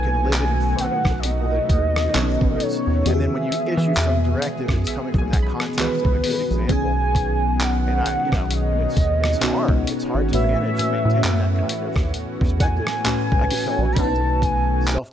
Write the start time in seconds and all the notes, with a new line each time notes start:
Already playing: B1 B2 D#3 F#3 A3 B3 C#4 D#4 F#4 B4 G#5
0.33 clap, closed hi-hat
0.78 F#5, closed hi-hat
1.05 B1, kick, cross-stick
1.19 D5
1.23 D#5, closed hi-hat
1.69 D#2, kick, closed hi-hat
1.96 cross-stick
2.13 B1 B2 D#3 B3 C#4 D#4 A4 C#5, clap, closed hi-hat
2.41 A1, kick
2.56 D#5
2.60 C#5, closed hi-hat
2.87 D#2
3.04 E2 B2 D#3 E3 G#3 B3 F#4 G4 G#4 E5, closed hi-hat
3.14 G#4
3.51 E3, closed hi-hat
3.77 E3
3.96 E2 B4, clap, closed hi-hat
4.42 closed hi-hat
4.68 F#2, kick, cross-stick
4.87 B1 C#4 E5, closed hi-hat
5.14 B1, kick
5.18 G#5
5.33 kick, closed hi-hat
5.42 B5
5.60 cross-stick
5.77 C#2 D#3 E3 B3 F#4 G#4 B4, clap, closed hi-hat
6.05 C#2, kick
6.24 open hi-hat
6.50 A#1
6.67 B1 B2 D#3 G#3 B3 C#4 F#4 G#4 G#5, kick, closed hi-hat
7.15 kick, closed hi-hat
7.60 F#5, clap, closed hi-hat
8.06 B1, closed hi-hat
8.32 B1, kick, cross-stick
8.51 D#5, closed hi-hat
8.97 D#2, kick, closed hi-hat
9.24 cross-stick
9.40 C#2 B2 B3 C#4 D#4 F#4, clap, closed hi-hat
9.68 C#2, kick
9.87 closed hi-hat
10.14 G#1
10.31 A1 A2 E3 A3 C#4 F#4 B4 E5, closed hi-hat
10.78 A2 G#5, closed hi-hat
11.05 A2
11.23 F#2, clap, closed hi-hat
11.69 closed hi-hat
11.96 D#2, kick, cross-stick
12.14 E2, closed hi-hat
12.41 E2, kick
12.60 F#5 G#5, kick, closed hi-hat
12.87 cross-stick
13.04 C#2 A2 A3 C#4 F#4 B4, clap, closed hi-hat
13.32 C#2, kick
13.51 open hi-hat
13.78 A#1
13.92 B2 A3 B5
13.96 B1 D#3 F#3 B3 C#4 D4 B4 A5, kick, closed hi-hat
14.04 D#4
14.42 G#5, kick, closed hi-hat
14.87 clap, closed hi-hat